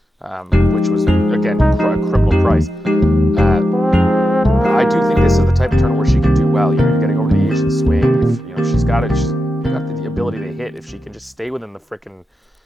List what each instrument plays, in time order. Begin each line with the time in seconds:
0.52 fingered electric bass F1, tine electric piano F3 G#3 D#4 G4
1.07 fingered electric bass F2, tine electric piano F3 G#3 D#4 G#4
1.60 fingered electric bass C2, flugelhorn D#4
1.79 tine electric piano F3 G#3 D#4 G4, flugelhorn D#4
1.96 muted fingered electric bass stroke
2.15 fingered electric bass G#1
2.30 fingered electric bass F2, tine electric piano F3 G#3 D#4 G4
2.50 fingered electric bass D#2
2.85 tine electric piano F3 G#3 D#4 G4
3.02 fingered electric bass D#2
3.37 fingered electric bass F1, tine electric piano F3 G#3 D#4 G4
3.73 flugelhorn C4
3.92 fingered electric bass F2, tine electric piano F3 G#3 D#4 G#4
4.45 fingered electric bass C2, flugelhorn A#3
4.64 tine electric piano F3 G#3 D#4 G4
5.16 fingered electric bass F1, tine electric piano F3 G#3 D#4 G4
5.71 fingered electric bass F1, tine electric piano D#3 A#3 C4 G4
6.08 fingered electric bass C2
6.23 fingered electric bass C2, tine electric piano D#3 A#3 C4 G4
6.78 fingered electric bass C3, tine electric piano D#3 A#3 C4 A#4
7.31 fingered electric bass G2
7.50 tine electric piano D#3 A#3 C4 G4
7.67 muted fingered electric bass stroke
7.86 fingered electric bass D#2
8.01 fingered electric bass C3, tine electric piano D#3 A#3 C4 G4
8.22 fingered electric bass A#2
8.57 tine electric piano D#3 A#3 C4 G4
8.74 fingered electric bass A#1
9.09 fingered electric bass C2, tine electric piano D#3 A#3 C4 G4
9.64 fingered electric bass C3, tine electric piano D#3 A#3 C4 A#4
10.17 fingered electric bass G2
10.35 tine electric piano D#3 A#3 C4 G4
10.87 fingered electric bass C2, tine electric piano D#3 A#3 C4 G4
11.42 fingered electric bass C2, tine electric piano D#3 A#3 C4 G4
11.79 fingered electric bass D#2